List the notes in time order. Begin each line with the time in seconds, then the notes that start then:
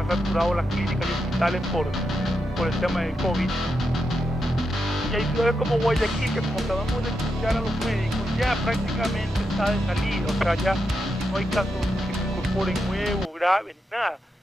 Already playing: C3 G3 D4 E4
0.11 G1 C2 G2
0.25 C2 G2
0.41 G1 C2 G2
0.71 C1 C2 G2
0.87 C2 G2
1.02 B0 B1 F#2 B2 B3 F#4 B4 D5
1.17 B1 F#2
1.32 B1 F#2
1.47 B1 F#2
1.63 B0 B1 F#2
1.94 B1 F#2
2.09 B1 F#2
2.25 B0 B1 F#2
2.56 B0 B1 F#2
2.72 B1 F#2
2.88 B0 B1 F#2
3.18 D1 B1 F#2
3.34 B1 F#2
3.49 E1 E2 B2 E3 B3 G4
3.64 E2 B2
3.80 E1 E2 B2
3.95 E2 B2
4.11 E1 E2 B2
4.42 E1 E2 B2
4.58 E2 B2
4.73 G1 G2 D3 G3 D4 A4 B4
5.04 D1 G2 D3
5.20 G2 D3
5.34 D2 G2 D3
5.65 B1 G2 D3
5.82 G2 D3
5.95 D1 D2 A2 D3 A3 E4 F#4, kick, crash
6.12 D2 A2
6.26 D2 A2, ride
6.44 D2 A2
6.58 D1 D2 A2, snare, ride
6.89 D2 A2, kick, ride
7.05 D2 A2
7.19 D1 D2 A2, ride
7.50 D1 D2 A2, kick, ride
7.67 D2 A2
7.81 D1 D2 A2, snare, ride
8.12 D1 D2 A2, ride
8.27 D2 A2
8.42 C1 C2 G2 C3 G3 D4 E4, kick, ride
8.58 C2 G2
8.72 C1 C2 G2, ride
8.88 C2 G2
9.03 C1 C2 G2, snare, ride
9.35 C1 C2 G2, kick, ride
9.50 C2 G2
9.66 G1 C2 G2, ride
9.96 G1 C2 G2, kick, ride
10.11 C2 G2
10.28 G1 C2 G2, snare, ride
10.59 A1 C2 G2, ride
10.75 C2 G2
10.89 B0 B1 F#2 B2 B3 F#4 B4 D5, kick, ride
11.06 B1 F#2
11.21 B1 F#2, ride
11.35 B1 F#2
11.52 B0 B1 F#2, snare, ride
11.83 B1 F#2, kick, ride
11.99 B1 F#2
12.13 B0 B1 F#2, ride
12.45 B0 B1 F#2, kick, ride
12.61 B1 F#2
12.74 B0 B1 F#2, snare, ride
13.06 B0 B1 F#2, ride
13.22 B1 F#2